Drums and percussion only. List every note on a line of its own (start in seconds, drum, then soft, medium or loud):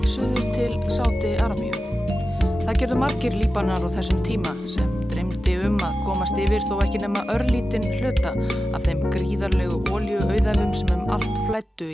0.03 kick medium
0.03 closed hi-hat medium
0.22 high conga medium
0.36 cross-stick loud
0.36 closed hi-hat medium
0.36 muted conga soft
0.36 high conga medium
0.57 muted conga soft
0.71 closed hi-hat medium
1.04 kick medium
1.04 closed hi-hat medium
1.04 muted conga soft
1.38 kick medium
1.38 closed hi-hat medium
1.57 closed hi-hat medium
1.57 high conga medium
1.73 cross-stick loud
1.73 closed hi-hat medium
1.73 muted conga soft
1.92 muted conga soft
2.08 closed hi-hat medium
2.08 low conga medium
2.41 kick loud
2.41 closed hi-hat medium
2.41 low conga medium
2.60 cross-stick soft
2.60 muted conga soft
2.75 kick medium
2.75 closed hi-hat medium
2.93 high conga medium
3.09 cross-stick loud
3.09 closed hi-hat medium
3.09 muted conga soft
3.09 high conga medium
3.29 muted conga soft
3.43 kick medium
3.43 closed hi-hat medium
3.76 closed hi-hat medium
3.96 muted conga soft
4.10 kick medium
4.10 closed hi-hat medium
4.29 closed hi-hat medium
4.29 high conga medium
4.44 cross-stick medium
4.44 closed hi-hat medium
4.44 muted conga soft
4.64 muted conga soft
4.78 kick medium
4.78 closed hi-hat medium
4.78 low conga medium
5.12 closed hi-hat medium
5.12 muted conga soft
5.12 low conga medium
5.31 cross-stick soft
5.31 muted conga soft
5.46 kick medium
5.46 closed hi-hat medium
5.65 high conga medium
5.79 cross-stick loud
5.79 closed hi-hat medium
5.79 high conga medium
5.99 muted conga soft
6.14 closed hi-hat medium
6.47 kick medium
6.47 closed hi-hat medium
6.47 muted conga soft
6.66 closed hi-hat soft
6.66 muted conga soft
6.81 kick medium
6.81 closed hi-hat medium
7.00 closed hi-hat medium
7.00 high conga medium
7.15 cross-stick medium
7.15 closed hi-hat medium
7.15 muted conga soft
7.33 muted conga soft
7.49 kick medium
7.49 closed hi-hat medium
7.49 low conga medium
7.82 closed hi-hat medium
7.82 muted conga soft
7.82 low conga medium
8.02 muted conga soft
8.17 kick medium
8.17 closed hi-hat medium
8.35 high conga medium
8.50 cross-stick loud
8.50 closed hi-hat medium
8.50 muted conga soft
8.50 high conga medium
8.85 kick medium
8.85 closed hi-hat medium
9.18 closed hi-hat medium
9.18 muted conga soft
9.52 kick medium
9.52 closed hi-hat medium
9.70 closed hi-hat medium
9.70 high conga medium
9.85 cross-stick medium
9.85 closed hi-hat medium
9.85 muted conga soft
10.04 muted conga soft
10.20 closed hi-hat medium
10.20 low conga medium
10.38 kick medium
10.53 kick loud
10.53 closed hi-hat medium
10.53 muted conga soft
10.53 low conga medium
10.71 cross-stick soft
10.71 muted conga soft
10.88 kick medium
10.88 closed hi-hat medium
11.05 high conga medium
11.21 cross-stick loud
11.21 closed hi-hat medium
11.21 high conga medium
11.40 muted conga soft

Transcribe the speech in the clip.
söður til Sáti Arabíu. Það gerðu margir líbanar á þessum tíma sem dreymdi um að komast yfir þó ekki nema örlítinn hluta af þeim gríðarlegu óljuauðæfum sem um allt flættu